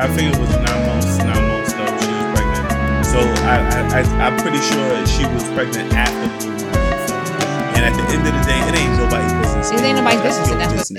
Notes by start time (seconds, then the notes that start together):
Already playing: C#3 E3 B3 A4 B4 C#5 G#5
0.00 E2 D#4, cabasa
0.18 low conga, cabasa
0.33 C#2, kick, cabasa, low woodblock
0.49 E3 B3 D#4, kick, cabasa
0.53 D#5
0.67 B4, clap, cabasa
0.85 muted conga, high conga
1.00 F#2, cabasa
1.20 cabasa, low woodblock
1.34 F#1 A3 E4 F#4 G#4 C#5 E5, kick, cabasa
1.68 F#4, high conga, cabasa
1.87 cabasa, low woodblock
2.00 A3 F#4 G#4 E5, clap, cabasa
2.20 muted conga
2.35 C#2 E4 B4, kick, cabasa
2.55 cabasa
2.63 D5
2.68 C#2 C#5, high conga, cabasa, low woodblock
2.87 muted conga, low conga
3.03 A4, kick, cabasa
3.19 A3 F#4 F#5 G#5, cabasa
3.36 E4 A4, clap, cabasa
3.55 kick, high conga, low woodblock
3.70 F#1, cabasa
3.82 G#4
3.89 cabasa
4.03 A1 C3 A3 C4 G4 A4 B4, kick, cabasa
4.38 E4, high conga, cabasa, low woodblock
4.57 cabasa
4.69 A3 C4 G4, clap, cabasa
4.73 B4
4.90 muted conga
5.05 E1, kick, cabasa
5.24 cabasa, low woodblock
5.39 E4, high conga, cabasa
5.56 low conga
5.73 cabasa
5.90 A3 C4 G4 C5, kick, cabasa
6.06 G4, clap, cabasa, low woodblock
6.25 muted conga, high conga
6.40 D3 G3 E4 F#5, cabasa
6.59 cabasa
6.72 E2 G3 D4 E4 F#4 C#5, kick, cabasa
6.92 low woodblock
7.08 F#4, high conga, cabasa
7.26 cabasa
7.39 G3 E4 G4 F#5, clap, cabasa
7.43 D5
7.60 muted conga
7.75 B1 B4, kick, cabasa, low woodblock
7.94 cabasa
8.08 B1 E4 F#4, high conga, cabasa
8.26 muted conga, low conga
8.42 E4, kick, cabasa
8.58 G3 E4 F#4, cabasa, low woodblock
8.63 E5
8.77 F#4, clap, cabasa
8.94 kick, high conga
9.10 E2, cabasa
9.28 cabasa
9.42 C#2 C#3 E3 G#3 B3 D#4 G#4 C#5 D#5, kick, cabasa, low woodblock
9.78 high conga, cabasa
9.96 cabasa
10.09 E3 B3 E4 D#5, clap, cabasa
10.13 C#5
10.29 muted conga, cabasa, low woodblock
10.45 G#1 D#4, kick, cabasa
10.63 muted conga, cabasa
10.78 high conga, cabasa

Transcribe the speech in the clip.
I think it was nine months. Nine months though, she was pregnant. So Yeah. I, I, I, I'm pretty sure she was pregnant after the Little Mermaid film. Little Mermaid, and at the end of the day, it ain't nobody business. It ain't anyway. nobody's That's business, and that's business.